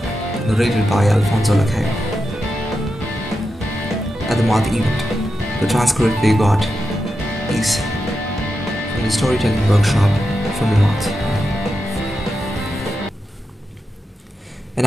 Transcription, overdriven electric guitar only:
X:1
M:4/4
L:1/8
Q:1/4=201
K:Dmix
V:1 name="Overdriven electric guitar"
d =f c =F D F2 F- | =F z (3e d B (3e d B (3e d B | A4 z4 | z2 (3e d B (3e d B (3e d B |
F4 z2 a z | b a3 d3 d | z8 | z8 |
[E,E] [Dd] [Dd]2 [B,B]2 [B,B] [A,A] | [B,B] [Cc] [Dd]4- [Dd] z | [E,E] [Dd] [Dd]2 [Cc]2 [Cc] [_E_e] |]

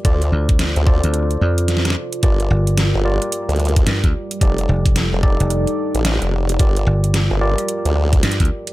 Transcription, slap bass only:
X:1
M:4/4
L:1/16
Q:"Swing 16ths" 1/4=110
K:Gm
V:1 name="Slap bass" clef=bass
z2 D,,3 z2 D,,3 F,,4 z2 | z2 G,,,3 z6 z G,, D,, z2 | z2 F,,,3 z2 F,,,2 z6 z | z2 G,,,3 z6 z G,, D,, z2 |]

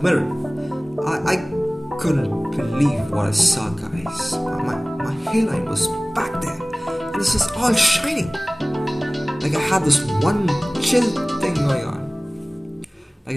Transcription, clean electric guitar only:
X:1
M:4/4
L:1/16
Q:1/4=112
K:Em
V:1 name="Clean electric guitar"
D A z D D C z d z A D z3 F d | C G z C C B, z c z G G z3 E C | E B z E E D z e z B E z3 G e | E B z E E D z e z B E z3 G e |
D A z D D C z d z A D z3 F d | C G z C C B, z c z8 |]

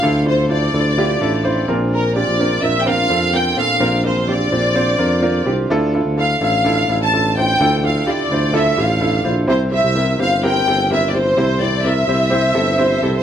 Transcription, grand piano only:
X:1
M:4/4
L:1/8
Q:1/4=127
K:Dm
V:1 name="Grand piano"
[DEFA] [DEFc] [DEFc] [DEFA] [DEFG] [DEFA] [DEFc] [CDFB]- | [CDFB] [CDFG] [CDFB] [CDFB] [CDFB] [CDFA] [CDFB] [CDFA] | [CDFB] [CDFB] [CDFG] [CDFc] [CDFc] [CDFB] [CDFB] [CDFG] | [DEFA] [DEFA] [DEFA] [DEFA] [DEFA] [DEFA] [DEFA] [DEFc] |
[DEFA] [DEFA] [DEFG] [DEFc] [DEFA] [DEFG] [DEFA] [DEFc] | [CEGc] [CEGc] [CEGB] [CEGc] [CEGB] [CEGA] [CEGB] [CEGc] | [CEGc] [CEGc] [CEGB] [CEGc] [CEGc] [CEGA] [CEGc] [CEGA] |]
V:2 name="Grand piano" clef=bass
D,3 z4 B,,- | B,,2 z4 z B,,- | B,,2 z6 | D,3 z4 z |
D,3 z4 z | C,3 z4 z | C,3 z4 z |]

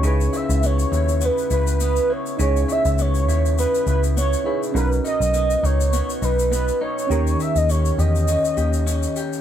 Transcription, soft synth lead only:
X:1
M:4/4
L:1/16
Q:"Swing 16ths" 1/4=102
K:C#dor
V:1 name="Soft synth lead"
c2 e2 c4 B2 B2 B2 c2- | c2 e2 c4 B2 B2 c3 z | B2 d4 c4 B2 B2 c2- | c2 e d c2 d8 z2 |]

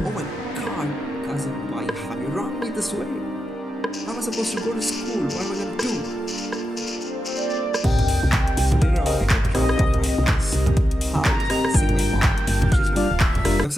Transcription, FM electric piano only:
X:1
M:4/4
L:1/8
Q:"Swing 16ths" 1/4=123
K:Cdor
V:1 name="FM electric piano"
z8 | z8 | z8 | z8 |
[CGBe]4- [CGBe] [CGBe] z [CGBe] | [CGBe]6- [CGBe] [CGBe] | [G,DFB]4- [G,DFB] [G,DFd] z [G,DFB] |]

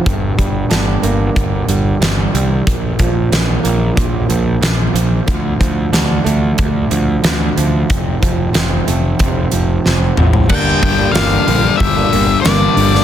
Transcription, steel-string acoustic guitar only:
X:1
M:4/4
L:1/16
Q:1/4=92
K:Gm
V:1 name="Steel-string acoustic guitar" clef=bass
G,,2 G,2 D2 B,2 D,2 G,2 D,2 G,2 | B,,2 F,2 _D2 B,2 B,,2 F,2 B,,2 F,2 | D,2 F,2 D2 A,2 D,2 F,2 D,2 F,2 | F,,2 F,2 C2 A,2 C,2 F,2 C,2 F,2 |
[G,,D,G,B,D]3 [G,B,D] [G,,D,G,B,D]2 [D,G,B,D]3 [G,B,D] [D,G,B,D]2 [G,,D,G,B,D]3 [G,B,D] |]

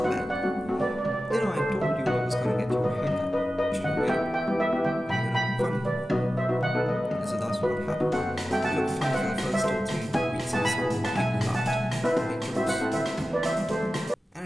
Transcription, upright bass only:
X:1
M:4/4
L:1/8
Q:"Swing 16ths" 1/4=119
K:Em
V:1 name="Upright bass" clef=bass
F,,4 C,4 | B,,,4 F,,4 | E,,4 B,,,4 | B,,,4 F,,4 |
F,,,4 C,,4 | E,,,4 B,,,4 | A,,,4 E,,4 |]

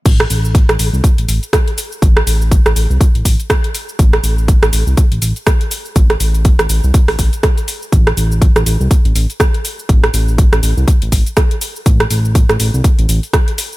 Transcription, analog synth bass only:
X:1
M:4/4
L:1/16
Q:"Swing 16ths" 1/4=122
K:Am
V:1 name="Analog synth bass" clef=bass
A,,,2 A,,,3 A,,, A,,, C,, z A,,, A,,, z4 z | A,,,2 A,,,3 A,,, A,,, C,, z A,,, A,,, z4 z | A,,,2 A,,,3 A,,, A,,, C,, z A,,, A,,, z4 z | A,,,2 A,,,3 A,,, A,,, C,, z A,,, A,,, z4 z |
A,,,2 A,,,3 A,,, A,,, C,, z A,,, A,,, z4 z | A,,,2 A,,,3 A,,, A,,, C,, z A,,, A,,, z4 z | A,,,2 A,,,3 A,,, A,,, C,, z A,,, A,,, z4 z |]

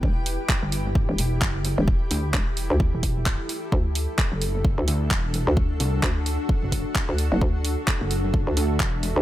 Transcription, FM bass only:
X:1
M:4/4
L:1/16
Q:"Swing 16ths" 1/4=130
K:Dmix
V:1 name="FM bass" clef=bass
E,,,3 z6 E,,, z4 z E,,,- | E,,,2 z2 E,,,3 D,,2 z6 z | D,,3 z6 D,, z4 z D,,- | D,,2 z2 D,,3 z6 D,,2 F,,, |
D,,3 z6 D,, z4 z D,, |]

